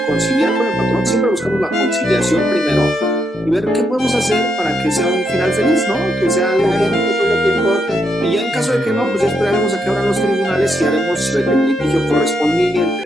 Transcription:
0.00 1.40 C5 loud
0.08 0.28 A1 loud
0.08 0.42 G#5 medium
0.41 0.57 A3 medium
0.41 0.58 C4 medium
0.41 0.58 E4 medium
0.41 0.50 A5 medium
0.49 0.57 B5 medium
0.55 1.06 A5 medium
0.74 1.13 B1 medium
1.06 1.22 A3 medium
1.06 1.23 C4 medium
1.06 1.23 E4 medium
1.38 1.58 E1 medium
1.38 2.68 B4 medium
1.71 1.87 G#3 medium
1.71 1.87 B3 medium
1.71 1.88 E4 medium
1.71 1.87 F5 loud
1.91 2.04 E5 medium
2.04 2.43 B1 medium
2.04 2.20 D5 loud
2.22 2.39 C5 medium
2.36 2.52 G#3 medium
2.36 2.53 B3 medium
2.36 2.53 D4 medium
2.36 3.35 D5 loud
2.69 2.88 D2 loud
2.69 3.62 A4 medium
3.01 3.17 A3 medium
3.01 3.17 D4 medium
3.01 3.18 F4 medium
3.34 3.73 A1 medium
3.66 3.82 A3 medium
3.66 3.83 D4 medium
3.66 3.83 G#4 medium
3.98 4.38 F1 loud
3.98 6.55 C5 loud
3.98 4.33 G5 loud
4.31 4.48 A3 medium
4.31 4.48 C4 soft
4.31 4.48 F4 medium
4.31 4.88 F5 medium
4.63 5.02 C2 medium
4.88 4.98 A5 medium
4.96 5.12 A3 medium
4.96 5.12 C4 medium
4.96 5.13 F4 medium
4.96 5.28 G5 loud
5.28 5.68 F1 loud
5.28 5.46 E5 medium
5.45 5.63 D5 medium
5.61 5.78 A3 medium
5.61 5.78 C4 medium
5.61 5.78 F4 medium
5.61 5.80 E5 medium
5.78 5.96 F5 medium
5.93 6.33 C2 medium
5.93 6.20 D5 medium
6.20 6.28 D5 medium
6.26 6.42 A3 medium
6.26 6.43 C4 medium
6.26 6.43 F4 medium
6.26 6.61 C5 medium
6.58 6.97 A1 loud
6.58 7.90 A#4 loud
6.58 6.94 G5 loud
6.91 7.08 A3 medium
6.91 7.08 C4 medium
6.91 7.08 E4 medium
6.91 7.60 F5 medium
7.23 7.63 E2 medium
7.55 7.72 A3 medium
7.55 7.72 C4 medium
7.55 7.73 E4 medium
7.55 7.90 G5 loud
7.88 8.28 A1 medium
7.88 8.27 A4 medium
7.88 8.05 E5 medium
8.06 8.25 D5 medium
8.20 8.37 A3 medium
8.20 8.37 C4 medium
8.20 8.38 E4 medium
8.20 8.39 E5 medium
8.40 8.58 F5 medium
8.54 8.68 D3 medium
8.54 9.15 A#4 medium
8.54 8.88 D5 medium
8.70 8.85 C3 medium
8.85 9.01 A2 medium
8.85 9.03 A3 medium
8.85 9.03 C4 medium
8.85 9.03 E4 medium
8.85 9.22 C5 medium
9.02 9.17 G2 medium
9.18 9.57 F1 loud
9.18 11.81 C5 medium
9.18 9.29 G5 medium
9.27 9.37 F5 medium
9.35 9.55 G5 medium
9.51 9.67 A3 medium
9.51 9.67 C4 soft
9.51 9.68 F4 medium
9.51 10.18 F5 medium
9.84 10.23 C2 medium
10.16 10.32 A3 medium
10.16 10.33 C4 medium
10.16 10.33 G4 medium
10.16 10.46 G5 medium
10.45 10.50 F5 medium
10.49 10.88 F1 medium
10.49 10.67 E5 medium
10.65 10.83 D5 medium
10.81 10.98 A3 medium
10.81 10.98 C4 medium
10.81 10.98 F4 medium
10.81 10.99 E5 medium
10.97 11.17 F5 medium
11.14 11.53 C2 medium
11.14 11.49 D5 medium
11.46 11.62 A3 medium
11.46 11.62 C4 medium
11.46 11.63 F4 medium
11.46 11.82 C5 medium
11.79 12.18 D2 loud
11.79 12.82 A#4 loud
11.79 12.12 G5 medium
12.11 12.27 A3 medium
12.11 12.27 D4 medium
12.11 12.28 F4 medium
12.11 12.73 F5 medium
12.44 12.83 A1 medium
12.75 12.92 A3 medium
12.75 12.92 D4 soft
12.75 12.92 F4 medium
12.75 13.04 G5 loud

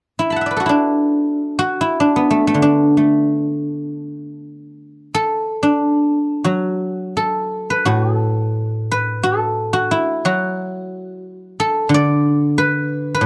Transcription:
0.19 0.65 E4 soft
0.30 1.77 A5 soft
0.30 1.65 B5 soft
0.36 1.97 F#5 soft
0.41 2.13 E5 soft
0.46 2.31 D5 soft
0.51 2.55 B4 soft
0.57 1.58 F#4 soft
0.57 2.76 A4 soft
0.66 2.00 D4 medium
0.66 1.80 E4 soft
1.59 4.02 F#4 medium
1.81 4.42 E4 medium
2.00 2.62 D4 medium
2.16 5.26 B3 soft
2.31 2.47 A3 soft
2.47 2.97 A3 medium
2.54 5.10 D3 soft
2.62 5.42 D4 medium
2.97 4.67 A3 soft
5.14 7.16 A4 medium
5.63 8.43 D4 medium
6.44 8.55 F#3 soft
6.44 7.85 F#4 soft
7.17 7.85 A4 medium
7.70 8.91 B4 medium
7.85 9.91 A2 soft
7.85 8.16 F#4 medium
8.16 9.23 A4 medium
8.91 10.96 B4 medium
9.23 11.43 A4 medium
9.73 10.25 F#4 medium
9.91 12.52 E4 medium
10.25 12.23 F#3 soft
10.25 12.68 F#4 medium
11.60 13.25 A4 medium
11.89 13.26 D3 medium
11.94 13.26 D5 medium
12.58 13.14 B4 medium
13.15 13.26 B4 medium
13.21 13.26 A2 soft

